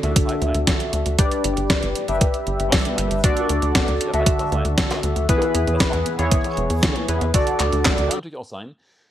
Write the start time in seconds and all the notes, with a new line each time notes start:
0.03 D2 D3 D4 F#4 A4 E5, closed hi-hat
0.16 kick, closed hi-hat
0.29 closed hi-hat
0.41 D2, closed hi-hat
0.54 D2, closed hi-hat
0.67 kick, snare, closed hi-hat
0.80 closed hi-hat
0.93 D2, closed hi-hat
1.06 D2, closed hi-hat
1.19 G3 D4 G4 B4 D5, kick, closed hi-hat
1.31 closed hi-hat
1.44 G1, closed hi-hat
1.57 G1, closed hi-hat
1.70 kick, snare, closed hi-hat
1.83 G1, closed hi-hat
1.95 closed hi-hat
2.08 G1 G3 D4 G4 B4 E5, closed hi-hat
2.21 kick, closed hi-hat
2.34 closed hi-hat
2.47 G1, closed hi-hat
2.59 G1, closed hi-hat
2.72 kick, snare, closed hi-hat
2.85 closed hi-hat
2.98 G1, closed hi-hat
3.11 G1, closed hi-hat
3.24 D3 D4 F#4 A4 D5, kick, closed hi-hat
3.37 closed hi-hat
3.49 D2, closed hi-hat
3.62 D2, closed hi-hat
3.75 kick, snare, closed hi-hat
3.88 D2, closed hi-hat
4.01 closed hi-hat
4.13 D2 D3 D4 F#4 A4 E5, closed hi-hat
4.26 kick, closed hi-hat
4.39 closed hi-hat
4.52 D2, closed hi-hat
4.65 D2, closed hi-hat
4.78 kick, snare, closed hi-hat
4.91 closed hi-hat
5.03 D2, closed hi-hat
5.16 D2, closed hi-hat
5.29 E3 B3 E4 G#4 B4, kick, closed hi-hat
5.42 closed hi-hat
5.55 E2, closed hi-hat
5.67 E2, closed hi-hat
5.80 kick, snare, closed hi-hat
5.93 E2, closed hi-hat
6.06 closed hi-hat
6.18 E2 E3 B3 E4 G#4 C#5, closed hi-hat
6.32 kick, closed hi-hat
6.44 closed hi-hat
6.57 E1, closed hi-hat
6.70 E2, closed hi-hat
6.83 kick, snare, closed hi-hat
6.96 closed hi-hat
7.08 E2 B3 E4 G#4 B4, closed hi-hat
7.21 E2, closed hi-hat
7.34 D3 D4 F#4 A4 D5, kick, closed hi-hat
7.47 closed hi-hat
7.60 D2, clap, closed hi-hat
7.72 D2, closed hi-hat
7.85 kick, snare, clap, closed hi-hat
7.98 D2, closed hi-hat
8.11 closed hi-hat